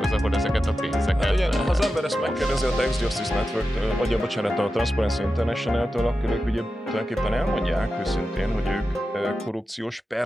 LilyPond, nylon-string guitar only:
\new Staff \with { instrumentName = "Nylon-string guitar" } { \time 4/4 \key f \minor \tempo 4 = 101 <des f'>8 des'8 f'8 aes8 aes8 c''8 aes'8 c''8 | <f g'>8 c'8 aes8 c'8 aes8 bes16 c'16 g'8 c'8 | <des des''>8 f'8 des'8 f'8 aes8 aes'8 c''8 aes'8 | <f g'>8 c'8 aes8 c'8 aes8 c'8 g'8 bes16 c'16 | }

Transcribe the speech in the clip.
az, ahol ezeket a pénzeket hát ugye, ha az ember ezt mossák. megkérdezi a Tax Justice Network, vagy a bocsánat, a Transparency International-től, akkor ők ugye tulajdonképpen elmondják őszintén, hogy ők korrupciós